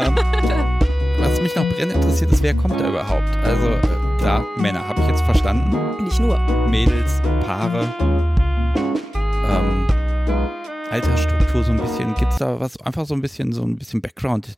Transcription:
Already playing: tenor saxophone G#4
0.06 sub bass B1, tenor saxophone F#4, closed hi-hat
0.24 closed hi-hat
0.42 clean electric guitar A#2 F#3 B3 D#4, grand piano D#4 F#4 B4, closed hi-hat
0.63 clean electric guitar B2
0.81 sub bass C#2, tenor saxophone B4, kick, snare, closed hi-hat
1.00 clean electric guitar C#3, grand piano F#4 B4, closed hi-hat
1.18 clean electric guitar D#3 F#3 B3 D#4, grand piano D#4 F#4 B4, closed hi-hat
1.56 clean electric guitar F3, closed hi-hat
1.76 closed hi-hat
1.94 sub bass D#2, clean electric guitar D#3 G#3 C#4 F4, grand piano F4 G#4 C#5, closed hi-hat
2.32 sub bass C#2, clean electric guitar C#3, kick, snare, closed hi-hat
2.51 clean electric guitar A#2, closed hi-hat
2.69 clean electric guitar G#2 G#3 C#4 F4, grand piano F4 G#4 C#5, closed hi-hat
2.73 tenor saxophone C#4
3.07 sub bass G#1, tenor saxophone D#4, closed hi-hat
3.27 closed hi-hat
3.45 clean electric guitar A#2 G#3 B3 D#4, grand piano D#4 G#4 B4, closed hi-hat
3.65 clean electric guitar B2
3.83 sub bass B1, tenor saxophone G#4, kick, snare, closed hi-hat
4.02 clean electric guitar C#3, grand piano G#4 B4, closed hi-hat
4.21 clean electric guitar D#3 G#3 B3 D#4, grand piano D#4 G#4 B4, closed hi-hat
4.59 clean electric guitar F#3, tenor saxophone F#4, closed hi-hat
4.79 closed hi-hat
4.96 sub bass D#2, clean electric guitar D#3 F#3 A#3 D#4, grand piano D#4 F#4 A#4, closed hi-hat
5.34 sub bass C#2, kick, snare, closed hi-hat
5.54 clean electric guitar C#3, closed hi-hat
5.72 clean electric guitar D#3 F#3 A#3 D#4, grand piano D#4 F#4 A#4, tenor saxophone G#4, closed hi-hat
5.92 closed hi-hat
6.11 sub bass B1, tenor saxophone F#4, closed hi-hat
6.30 closed hi-hat
6.47 clean electric guitar A#2 F#3 B3 D#4, grand piano D#4 F#4 B4, closed hi-hat
6.67 clean electric guitar B2, closed hi-hat
6.86 sub bass C#2, tenor saxophone D#4, kick, snare, closed hi-hat
7.05 clean electric guitar C#3, grand piano F#4 B4, closed hi-hat
7.23 clean electric guitar D#3 F#3 B3 D#4, grand piano D#4 F#4 B4, tenor saxophone F4, closed hi-hat
7.61 clean electric guitar F3, closed hi-hat
7.81 snare, closed hi-hat
7.99 sub bass D#2, clean electric guitar D#3 G#3 C#4 F4, grand piano F4 G#4 C#5, closed hi-hat
8.19 closed hi-hat
8.37 sub bass C#2, clean electric guitar C#3, tenor saxophone F4, kick
8.57 clean electric guitar A#2
8.74 clean electric guitar G#2 G#3 C#4 F4, grand piano F4 G#4 C#5, tenor saxophone F#4, snare
8.95 snare
9.13 sub bass G#1, tenor saxophone G#4, closed hi-hat
9.33 closed hi-hat
9.51 clean electric guitar G#3 B3 D#4, grand piano D#4 G#4 B4, closed hi-hat
9.70 closed hi-hat
9.89 sub bass B1, tenor saxophone D#4, kick, cross-stick, closed hi-hat
10.08 closed hi-hat
10.26 clean electric guitar G#3 B3 D#4, grand piano D#4 G#4 B4, tenor saxophone F4, closed hi-hat
10.64 tenor saxophone D#4, closed hi-hat
10.84 closed hi-hat
11.02 sub bass D#2, clean electric guitar F#3 A#3 D#4, grand piano D#4 F#4 A#4, closed hi-hat
11.40 sub bass C#2, kick, cross-stick, closed hi-hat
11.60 closed hi-hat
11.77 clean electric guitar F#3 A#3 D#4, tenor saxophone B3, grand piano D#4 F#4 A#4, closed hi-hat
12.16 sub bass B1, closed hi-hat

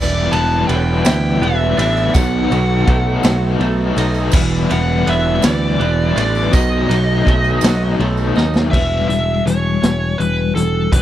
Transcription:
Already playing: picked electric bass E1, overdriven electric guitar E3 G3 B3, lead electric guitar D5
0.00 overdriven electric guitar E4
0.32 picked electric bass E1, overdriven electric guitar B3 E4, lead electric guitar A5, ride, tambourine
0.36 overdriven electric guitar G3
0.67 picked electric bass E1, overdriven electric guitar E3 G3, lead electric guitar G5, ride
0.72 overdriven electric guitar B3 E4
1.03 picked electric bass D2, clean electric guitar E3, overdriven electric guitar B3 E4, lead electric guitar G5, snare, ride, tambourine
1.08 overdriven electric guitar G3
1.40 picked electric bass E1, overdriven electric guitar E3 G3, lead electric guitar E5, ride
1.44 overdriven electric guitar B3 E4
1.77 picked electric bass A1, overdriven electric guitar B3 E4, clean electric guitar D4, lead electric guitar E5, ride, tambourine
1.81 overdriven electric guitar G3
1.97 tambourine
2.14 picked electric bass B1, overdriven electric guitar B2 D#3 F#3 B3 D#4 A4, lead electric guitar F#5, kick, ride, tambourine
2.51 picked electric bass B1, overdriven electric guitar F#3 B3 D#4 A4, ride, tambourine
2.87 picked electric bass B1, overdriven electric guitar F#3 B3 D#4 A4, clean electric guitar A3, kick, ride
3.23 picked electric bass B1, overdriven electric guitar F#3 B3 D#4 A4, snare, ride, tambourine
3.59 picked electric bass B1, overdriven electric guitar F#3 B3 D#4 A4, clean electric guitar A3, ride
3.96 picked electric bass B1, overdriven electric guitar F#3 B3 D#4 A4, ride, tambourine
4.14 tambourine
4.32 picked electric bass E1, overdriven electric guitar E3 G3 B3 E4, kick, crash, tambourine
4.70 picked electric bass E1, overdriven electric guitar G3 B3 E4, lead electric guitar F#5, ride, tambourine
5.06 picked electric bass E1, overdriven electric guitar E3 G3 B3 E4, lead electric guitar E5, ride
5.42 picked electric bass D2, clean electric guitar E3, overdriven electric guitar G3 B3 E4, lead electric guitar D5, snare, ride, tambourine
5.79 picked electric bass E1, overdriven electric guitar E3 G3 B3 E4, ride
6.14 picked electric bass A1, overdriven electric guitar G3 B3 E4, clean electric guitar D4, lead electric guitar D5, ride, tambourine
6.35 tambourine
6.51 picked electric bass B1, overdriven electric guitar B2 F#3 A3 D#4, lead electric guitar D#5, kick, ride, tambourine
6.88 picked electric bass B1, overdriven electric guitar F#3 A3 D#4, ride, tambourine
7.25 picked electric bass B1, overdriven electric guitar B2 F#3 A3 D#4, kick, ride
7.44 tambourine
7.61 picked electric bass B1, overdriven electric guitar F#3 A3 D#4, snare, ride, tambourine
7.98 picked electric bass B1, overdriven electric guitar B2 F#3 A3 D#4, ride
8.17 tambourine
8.35 picked electric bass D#2, overdriven electric guitar F#3 A3 D#4, snare, tambourine
8.54 snare, tambourine
8.71 picked electric bass E1, overdriven electric guitar E3 G3 B3, lead electric guitar E5, kick, crash
9.08 picked electric bass E1, overdriven electric guitar E3 G3, lead electric guitar E5, closed hi-hat
9.46 picked electric bass E1, overdriven electric guitar E3 G3, lead electric guitar C#5, closed hi-hat
9.82 picked electric bass E1, overdriven electric guitar E3 G3, snare, closed hi-hat
10.18 picked electric bass E1, overdriven electric guitar E3 G3, lead electric guitar B4, closed hi-hat
10.55 picked electric bass E1, overdriven electric guitar E3 G3, lead electric guitar A4, closed hi-hat
10.92 picked electric bass E1, overdriven electric guitar E3 G3 B3, lead electric guitar B4, kick, closed hi-hat

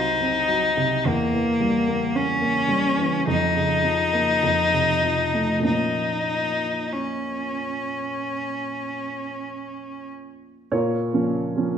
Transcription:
Already playing: grand piano C2 C3 F#3 C4, cello D#4
0.20 grand piano C4
0.48 grand piano F#3
0.77 grand piano C3
1.05 grand piano E2, cello A#3
1.33 grand piano E3
1.60 grand piano G3
1.88 grand piano A#3
2.15 grand piano C#4, cello C#4
2.41 grand piano A#3
2.68 grand piano G3
2.99 grand piano E3
3.27 grand piano F2, cello D#4
3.55 grand piano C#3
3.84 grand piano F3
4.13 grand piano A#3
4.43 grand piano F2
4.74 grand piano C3
5.03 grand piano F3
5.33 grand piano A3
5.60 grand piano A#2 F3 A#3 C#4
5.66 cello D#4
6.93 cello C#4
10.72 grand piano A#2 F4 A#4 C#5
11.13 grand piano F3 A#3 C#4
11.57 grand piano F3 A#3 C#4

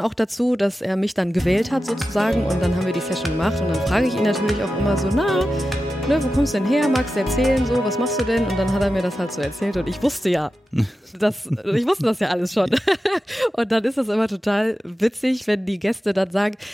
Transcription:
1.38 fretless electric bass C#2, tine electric piano E3 B3 C#4, oud B3, ambient pad G#4 C#5 E5 B5, synth texture G#4 G#5, kick, cabasa
1.42 tine electric piano G#4
1.57 cabasa
1.71 darbuka ka
1.88 darbuka ka, darbuka tek, cabasa
2.01 finger snap, kick, cabasa
2.18 tine electric piano E3 B3 C#4 G#4, oud C#4, cabasa
2.32 fretless electric bass C#2, oud E4
2.50 darbuka ka, darbuka tek, cabasa
2.63 fretless electric bass F#2, oud G#4, kick, cabasa
2.81 oud B4, darbuka tek, darbuka dum, cabasa
2.94 oud B3
3.12 darbuka ka, darbuka tek, cabasa
3.25 finger snap, kick, cabasa
3.42 fretless electric bass E2, cabasa
3.74 oud C#4, darbuka ka, darbuka dum, cabasa
3.85 fretless electric bass C#2, tine electric piano E3 B3 C#4 F#4, oud E4, kick, cabasa
4.05 cabasa
4.17 oud G#4, darbuka ka
4.35 oud B4, darbuka ka, darbuka tek, cabasa
4.48 oud B3, finger snap, kick, cabasa
4.66 tine electric piano E3 B3 C#4 G#4, cabasa
4.79 fretless electric bass C#2, darbuka dum
4.98 darbuka ka, darbuka tek, cabasa
5.10 kick, cabasa
5.26 tine electric piano E3 B3 C#4, oud C#4, darbuka tek, darbuka dum, cabasa
5.30 tine electric piano G#4
5.41 fretless electric bass C#2, oud E4
5.59 cabasa
5.72 oud G#4, finger snap, kick, cabasa
5.90 oud B4, cabasa
6.03 oud B3, darbuka tek
6.21 cabasa
6.32 fretless electric bass G#1, tine electric piano F#3 B3 D#4, ambient pad D#5 F#5 B5, kick, cabasa
6.36 tine electric piano G#4
6.52 cabasa
6.65 darbuka ka
6.82 oud D#4, darbuka ka, darbuka tek, cabasa
6.95 oud F#4, finger snap, kick, cabasa
7.13 tine electric piano F#3 B3 D#4 G#4, cabasa
7.26 fretless electric bass G#1, oud G#4
7.44 oud B4, darbuka ka, darbuka tek, cabasa
7.57 fretless electric bass C#2, oud B3, kick, cabasa
7.74 darbuka tek, darbuka dum, cabasa
8.06 darbuka ka, darbuka tek, cabasa
8.19 finger snap, kick, cabasa
8.37 fretless electric bass B1, oud D#4, cabasa
8.50 oud F#4
8.68 darbuka ka, darbuka dum, cabasa
8.79 fretless electric bass G#1, tine electric piano F#3 B3 D#4, oud G#4, kick, cabasa
8.83 tine electric piano F#4
8.99 oud B4, cabasa
9.12 oud B3, darbuka ka
9.29 darbuka ka, darbuka tek, cabasa
9.43 finger snap, kick, cabasa
9.60 tine electric piano F#3 B3 D#4 G#4, cabasa
9.74 fretless electric bass G#1, darbuka dum
9.92 oud D#4, darbuka ka, darbuka tek, cabasa
10.04 oud F#4, kick, cabasa
10.21 tine electric piano F#3 B3 D#4 G#4, darbuka tek, darbuka dum, cabasa
10.35 fretless electric bass G#1, oud D#4
10.53 oud G#4, cabasa
10.66 oud F#4, finger snap, kick, cabasa
10.85 cabasa
10.97 oud B4, darbuka tek
11.16 cabasa

